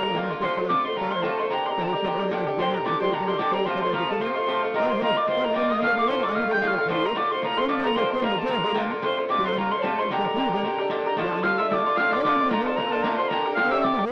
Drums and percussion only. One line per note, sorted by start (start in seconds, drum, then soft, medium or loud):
0.03 bodhran medium
0.15 bodhran medium
0.30 bodhran soft
0.42 bodhran medium
0.58 bodhran medium
0.70 bodhran medium
0.97 bodhran medium
1.12 bodhran medium
1.24 bodhran medium
1.39 bodhran soft
1.50 bodhran medium
1.66 bodhran medium
1.78 bodhran medium
1.93 bodhran medium
2.04 bodhran medium
2.19 bodhran medium
2.31 bodhran medium
2.47 bodhran soft
2.58 bodhran medium
2.86 bodhran medium
3.12 bodhran medium
3.28 bodhran medium
3.39 bodhran medium
3.55 bodhran soft
3.66 bodhran medium
3.81 bodhran medium
3.93 bodhran medium
4.19 bodhran medium
4.34 bodhran medium
4.47 bodhran medium
4.62 bodhran soft
4.74 bodhran medium
4.90 bodhran medium
5.02 bodhran medium
5.28 bodhran medium
5.44 bodhran medium
5.56 bodhran medium
5.70 bodhran soft
5.82 bodhran medium
5.97 bodhran medium
6.09 bodhran medium
6.24 bodhran soft
6.36 bodhran medium
6.51 bodhran medium
6.62 bodhran medium
6.78 bodhran medium
6.90 bodhran loud
7.06 bodhran medium
7.17 bodhran medium
7.43 bodhran medium
7.57 bodhran medium
7.69 bodhran medium
7.84 bodhran medium
7.96 bodhran medium
8.10 bodhran medium
8.22 bodhran medium
8.49 bodhran medium
8.64 bodhran medium
8.76 bodhran medium
8.91 bodhran soft
9.02 bodhran medium
9.19 bodhran medium
9.30 bodhran medium
9.57 bodhran medium
9.72 bodhran medium
9.84 bodhran medium
9.98 bodhran soft
10.10 bodhran medium
10.25 bodhran medium
10.37 bodhran medium
10.52 bodhran medium
10.63 bodhran medium
10.78 bodhran medium
10.89 bodhran medium
11.05 bodhran soft
11.16 bodhran medium
11.43 bodhran loud
11.59 bodhran medium
11.71 bodhran loud
11.97 bodhran medium
12.13 bodhran medium
12.25 bodhran medium
12.51 bodhran loud
12.66 bodhran medium
12.78 bodhran loud
12.85 bodhran soft
12.92 bodhran medium
13.04 bodhran medium
13.20 bodhran medium
13.31 bodhran loud
13.46 bodhran medium
13.57 bodhran medium
13.72 bodhran medium
13.84 bodhran loud
13.92 bodhran soft
13.99 bodhran medium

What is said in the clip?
الله من في صلاة طائر. له سبعون ألف جناح في كل جناح كذا في كذا. قال قال إن الذي وضع مثل هذا الحديث إما أن يكون جاهلا يعني سخيفا يعني أو أنه أو أنه